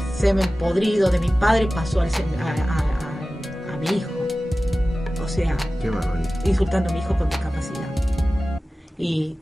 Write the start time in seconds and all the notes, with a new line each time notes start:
Already playing: B1 C#3 F#3 B3 F#4 G#4 C#5 F#5 G#5 B5
0.00 B4 D#5
0.20 B1 F#4, kick
0.42 clap, closed hi-hat
0.63 B3 C#5
0.84 F#5, closed hi-hat
1.06 B1 C#5, kick, closed hi-hat
1.12 closed hi-hat
1.17 closed hi-hat
1.22 closed hi-hat
1.28 B1 F#5, kick, closed hi-hat
1.49 C#5 E5
1.71 B4 D#5, closed hi-hat
1.92 B1 F#4, kick
2.14 clap, closed hi-hat
2.36 B2 B3
2.47 cross-stick
2.57 B1 F#5, closed hi-hat
2.79 E1 C#5, kick, closed hi-hat
3.00 E3 B3 F#4 E5 F#5, closed hi-hat
3.22 D#5 E5
3.44 B4 C#5, closed hi-hat
3.65 F#4
3.87 clap, closed hi-hat
4.08 B3 B4
4.30 F#5, closed hi-hat
4.52 E1 E5, kick, closed hi-hat
4.57 closed hi-hat
4.62 closed hi-hat
4.68 closed hi-hat
4.73 E1 F#5, kick, closed hi-hat
4.94 D#5 E5
5.06 cross-stick
5.16 B4 E5, closed hi-hat
5.38 E1 F#4, kick
5.60 clap, closed hi-hat
5.81 B3 F#5
5.93 cross-stick
6.02 E1 F#5, closed hi-hat
6.24 E5, closed hi-hat
6.30 closed hi-hat
6.35 closed hi-hat
6.40 closed hi-hat
6.45 C#2 F3 G#3 C#4 F4 C#5 G#5, kick, closed hi-hat
6.67 F5
6.88 C#5 D#5, closed hi-hat
7.10 C#2 G#4, kick
7.32 clap, closed hi-hat
7.53 C#4 C#5
7.75 G#5, closed hi-hat
7.97 C#2 F5, kick, closed hi-hat
8.02 closed hi-hat
8.08 closed hi-hat
8.13 closed hi-hat
8.18 C#2 G#5, kick, closed hi-hat
8.40 F5